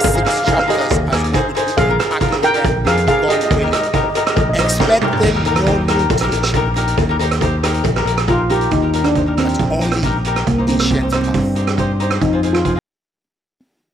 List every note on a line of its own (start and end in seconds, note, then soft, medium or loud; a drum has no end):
0.01 0.24 G#1 loud
0.01 0.06 F5 medium
0.01 kick loud
0.01 closed hi-hat medium
0.01 cowbell medium
0.08 0.14 F5 medium
0.14 0.21 D#4 medium
0.14 0.21 G#4 medium
0.14 0.22 C5 medium
0.14 0.21 F5 medium
0.23 0.38 D#4 medium
0.23 0.39 G#4 medium
0.23 0.39 D5 medium
0.23 0.28 F5 medium
0.23 cross-stick medium
0.23 closed hi-hat medium
0.29 0.36 F5 medium
0.37 0.43 F5 medium
0.37 closed hi-hat medium
0.44 0.60 D#4 medium
0.44 0.60 G#4 medium
0.44 0.61 C5 medium
0.44 0.50 F5 medium
0.44 kick medium
0.44 closed hi-hat medium
0.44 cowbell medium
0.51 0.57 F5 medium
0.58 0.65 F5 medium
0.58 cross-stick medium
0.68 0.75 D#4 medium
0.68 1.52 G4 medium
0.68 0.75 G#4 medium
0.68 0.76 C5 medium
0.68 1.52 D#5 medium
0.68 closed hi-hat medium
0.68 cowbell medium
0.79 0.99 D#4 medium
0.79 0.99 G#4 medium
0.79 1.00 D#5 medium
0.79 closed hi-hat medium
0.91 1.11 D#2 medium
0.91 kick loud
0.91 closed hi-hat medium
0.91 cowbell medium
1.12 1.33 D#2 medium
1.12 1.25 D#4 medium
1.12 1.26 G#4 medium
1.12 1.26 D5 medium
1.12 cross-stick medium
1.12 closed hi-hat medium
1.24 closed hi-hat medium
1.33 1.47 D#4 loud
1.33 1.47 G#4 medium
1.33 1.48 C5 loud
1.33 kick medium
1.33 closed hi-hat medium
1.33 cowbell medium
1.55 1.75 D#4 medium
1.55 1.75 G#4 medium
1.55 1.76 C5 loud
1.55 closed hi-hat medium
1.55 cowbell medium
1.68 closed hi-hat medium
1.77 1.98 A#1 loud
1.77 2.38 G#4 medium
1.77 2.44 F5 medium
1.77 kick loud
1.77 closed hi-hat medium
1.77 cowbell medium
1.89 1.95 D#4 medium
1.89 1.95 F4 medium
1.89 1.96 A#4 medium
1.99 2.12 D#4 medium
1.99 2.13 F4 medium
1.99 2.13 A#4 medium
1.99 cross-stick medium
1.99 closed hi-hat medium
2.11 closed hi-hat medium
2.20 2.33 D#4 medium
2.20 2.34 F4 medium
2.20 2.35 A#4 medium
2.20 kick medium
2.20 closed hi-hat medium
2.20 cowbell medium
2.32 cross-stick medium
2.42 2.49 D#4 medium
2.42 2.50 F4 medium
2.42 2.83 A#4 medium
2.42 2.50 A#4 medium
2.42 2.88 G5 loud
2.42 closed hi-hat medium
2.42 cowbell medium
2.53 2.64 D#4 medium
2.53 2.64 F4 medium
2.53 2.65 A#4 medium
2.53 closed hi-hat medium
2.64 2.85 A#1 medium
2.64 kick loud
2.64 closed hi-hat medium
2.64 cowbell medium
2.85 3.06 F2 medium
2.85 2.98 D4 medium
2.85 2.99 F4 medium
2.85 3.07 G#4 medium
2.85 2.99 A#4 medium
2.85 3.07 F5 medium
2.85 cross-stick medium
2.85 closed hi-hat medium
2.97 closed hi-hat medium
3.07 3.20 D4 medium
3.07 3.21 F4 medium
3.07 3.28 G#4 medium
3.07 3.21 A#4 medium
3.07 3.30 F5 loud
3.07 kick medium
3.07 closed hi-hat medium
3.07 cowbell medium
3.28 3.48 D4 medium
3.28 3.48 F4 medium
3.28 3.36 G4 medium
3.28 3.49 G4 medium
3.28 3.36 D#5 medium
3.28 closed hi-hat medium
3.28 cowbell medium
3.37 3.44 D#5 medium
3.37 closed hi-hat medium
3.45 3.52 D#5 medium
3.51 3.71 D#2 loud
3.51 3.59 D#5 soft
3.51 kick loud
3.51 closed hi-hat medium
3.51 cowbell medium
3.60 3.68 D#4 medium
3.60 3.68 G4 medium
3.60 3.69 A#4 medium
3.60 3.66 D#5 medium
3.67 3.74 D#5 medium
3.72 3.85 D#4 medium
3.72 3.86 G4 medium
3.72 3.86 A#4 medium
3.72 3.80 D#5 medium
3.72 cross-stick medium
3.72 closed hi-hat medium
3.81 3.86 D#5 medium
3.81 closed hi-hat medium
3.87 3.95 D#5 medium
3.94 4.07 D#4 medium
3.94 4.07 G4 medium
3.94 4.08 A#4 medium
3.94 4.03 D#5 soft
3.94 kick medium
3.94 closed hi-hat medium
3.94 cowbell medium
4.04 4.08 D#5 medium
4.10 4.17 D#5 soft
4.15 4.22 D#4 medium
4.15 4.22 G4 medium
4.15 4.23 A#4 medium
4.15 4.25 D#5 medium
4.15 closed hi-hat medium
4.15 cowbell medium
4.27 4.46 D#4 medium
4.27 4.47 G4 medium
4.27 4.47 A#4 medium
4.27 4.33 D#5 medium
4.27 cross-stick medium
4.27 closed hi-hat medium
4.35 4.57 A#1 medium
4.35 4.40 D#5 medium
4.35 kick loud
4.35 closed hi-hat medium
4.35 cowbell medium
4.41 4.48 D#5 soft
4.49 4.56 D#5 medium
4.57 4.79 A#1 medium
4.57 4.72 D#4 medium
4.57 4.72 G4 medium
4.57 4.73 C5 medium
4.57 4.63 D#5 medium
4.57 cross-stick medium
4.57 closed hi-hat medium
4.65 4.71 D#5 medium
4.70 closed hi-hat medium
4.79 4.93 D#4 medium
4.79 4.93 G4 medium
4.79 4.94 A#4 medium
4.79 kick medium
4.79 snare medium
4.79 cowbell medium
5.01 5.22 D#4 medium
5.01 5.22 G4 medium
5.01 5.23 A#4 loud
5.01 mid tom medium
5.01 cowbell medium
5.13 floor tom medium
5.23 6.06 D#2 loud
5.23 kick loud
5.23 crash medium
5.23 cowbell medium
5.34 5.41 D#4 medium
5.34 5.41 G4 medium
5.34 5.42 A#4 medium
5.45 5.59 D#4 medium
5.45 5.59 G4 medium
5.45 5.60 A#4 medium
5.45 closed hi-hat medium
5.45 cowbell medium
5.56 cross-stick medium
5.56 closed hi-hat medium
5.66 5.80 D#4 medium
5.66 5.80 G4 medium
5.66 5.81 C5 medium
5.66 kick medium
5.66 closed hi-hat medium
5.66 cowbell medium
5.88 6.08 D#4 medium
5.88 6.09 G4 medium
5.88 6.09 A#4 medium
5.88 cross-stick medium
5.88 closed hi-hat medium
5.99 closed hi-hat medium
6.10 6.31 A#1 medium
6.10 kick loud
6.10 closed hi-hat medium
6.10 cowbell medium
6.21 6.41 D#4 medium
6.21 6.42 G4 medium
6.21 6.42 A#4 medium
6.21 cross-stick medium
6.32 6.93 A#1 medium
6.32 closed hi-hat medium
6.32 cowbell medium
6.43 cross-stick medium
6.43 closed hi-hat medium
6.54 6.68 D#4 medium
6.54 6.68 G4 medium
6.54 6.68 A#4 loud
6.54 kick medium
6.54 closed hi-hat medium
6.54 cowbell medium
6.76 6.95 D#4 medium
6.76 6.96 G4 medium
6.76 6.96 A#4 medium
6.76 closed hi-hat medium
6.88 closed hi-hat medium
6.98 7.81 D#2 loud
6.98 kick loud
6.98 closed hi-hat medium
6.98 cowbell medium
7.09 7.15 D#4 medium
7.09 7.16 G4 medium
7.09 7.16 A#4 medium
7.19 7.33 D#4 medium
7.19 7.33 G4 medium
7.19 7.33 C5 medium
7.19 closed hi-hat medium
7.19 cowbell medium
7.31 cross-stick medium
7.31 closed hi-hat medium
7.41 7.54 D#4 medium
7.41 7.55 G4 medium
7.41 7.55 C5 medium
7.41 kick medium
7.41 closed hi-hat medium
7.41 cowbell medium
7.63 7.83 D#4 medium
7.63 7.83 G4 medium
7.63 7.84 A#4 medium
7.63 cross-stick medium
7.63 closed hi-hat medium
7.74 closed hi-hat medium
7.84 8.05 A#1 medium
7.84 kick loud
7.84 closed hi-hat medium
7.84 cowbell medium
7.96 8.15 D#4 medium
7.96 8.16 G4 medium
7.96 8.16 A#4 medium
7.96 cross-stick medium
8.05 8.67 A#1 medium
8.05 closed hi-hat medium
8.05 cowbell medium
8.17 cross-stick medium
8.17 closed hi-hat medium
8.28 8.41 D#4 medium
8.28 8.51 F4 loud
8.28 8.42 G4 medium
8.28 8.42 A#4 medium
8.28 kick medium
8.28 closed hi-hat soft
8.28 cowbell medium
8.50 8.69 D#4 medium
8.50 8.70 G4 medium
8.50 8.73 G4 medium
8.50 8.70 A#4 medium
8.50 closed hi-hat medium
8.61 closed hi-hat medium
8.71 9.55 D#2 medium
8.71 9.06 D#4 medium
8.71 kick medium
8.71 closed hi-hat soft
8.82 8.89 D#4 medium
8.82 8.89 G4 medium
8.82 8.90 A#4 medium
8.93 9.07 D#4 medium
8.93 9.07 G4 medium
8.93 9.07 A#4 medium
8.93 closed hi-hat medium
9.04 9.38 D4 medium
9.04 cross-stick medium
9.04 closed hi-hat soft
9.15 9.22 D#4 medium
9.15 9.22 G4 medium
9.15 9.23 C5 medium
9.15 kick medium
9.15 closed hi-hat medium
9.26 9.33 D#4 medium
9.26 9.33 G4 medium
9.26 9.34 A#4 medium
9.37 10.50 C4 medium
9.37 9.63 D#4 medium
9.37 9.64 G4 medium
9.37 9.64 A#4 medium
9.37 cross-stick medium
9.37 closed hi-hat medium
9.49 closed hi-hat medium
9.59 10.43 A#1 medium
9.59 kick medium
9.59 closed hi-hat medium
9.81 9.94 D#4 medium
9.81 9.94 G4 soft
9.81 9.95 C5 medium
9.81 closed hi-hat medium
9.92 cross-stick medium
9.92 closed hi-hat medium
10.03 10.16 D#4 medium
10.03 10.17 G4 medium
10.03 10.17 A#4 medium
10.03 kick medium
10.03 closed hi-hat medium
10.25 10.45 D#4 medium
10.25 10.45 G4 medium
10.25 10.46 A#4 medium
10.25 closed hi-hat medium
10.36 cross-stick medium
10.36 closed hi-hat medium
10.47 11.30 C2 medium
10.47 10.57 A#3 medium
10.47 kick medium
10.47 closed hi-hat medium
10.58 10.64 D#4 medium
10.58 10.65 G4 medium
10.58 10.65 C5 medium
10.68 10.75 C4 medium
10.68 10.81 D#4 medium
10.68 10.82 G4 medium
10.68 10.82 C5 medium
10.68 closed hi-hat medium
10.76 10.83 C4 soft
10.76 cross-stick medium
10.76 closed hi-hat soft
10.85 10.90 C4 soft
10.90 10.97 C4 soft
10.90 10.97 D#4 medium
10.90 10.97 G4 medium
10.90 10.98 C5 medium
10.90 kick medium
10.90 closed hi-hat medium
10.98 11.05 C4 soft
10.98 11.07 D#4 medium
10.98 11.08 G4 soft
11.03 11.13 C4 soft
11.03 11.09 C5 medium
11.12 11.38 D#4 medium
11.12 11.39 G4 medium
11.12 11.39 C5 medium
11.12 cross-stick medium
11.12 closed hi-hat medium
11.16 11.21 C4 soft
11.22 11.28 C4 soft
11.22 closed hi-hat medium
11.29 11.36 C4 soft
11.34 12.17 G2 medium
11.34 11.43 C4 soft
11.34 kick medium
11.34 closed hi-hat soft
11.44 11.51 C4 soft
11.55 11.69 D#4 medium
11.55 11.69 G4 medium
11.55 11.70 C5 medium
11.55 closed hi-hat medium
11.67 cross-stick medium
11.67 closed hi-hat medium
11.77 11.91 D#4 medium
11.77 11.91 G4 medium
11.77 11.92 C5 medium
11.77 kick medium
11.77 closed hi-hat medium
12.00 12.19 D#4 medium
12.00 12.20 G4 medium
12.00 12.20 C5 medium
12.00 closed hi-hat medium
12.10 cross-stick medium
12.10 closed hi-hat soft
12.21 12.79 F2 medium
12.21 12.55 D#4 medium
12.21 kick medium
12.21 closed hi-hat soft
12.33 12.39 F4 medium
12.33 12.39 G#4 medium
12.33 12.40 C5 medium
12.43 12.56 F4 medium
12.43 12.57 G#4 medium
12.43 12.57 C5 medium
12.43 closed hi-hat medium
12.53 12.79 F4 medium
12.53 cross-stick medium
12.53 closed hi-hat soft
12.65 12.71 F4 medium
12.65 12.72 G#4 medium
12.65 12.72 C5 medium
12.65 kick medium
12.65 closed hi-hat medium
12.75 12.79 F4 medium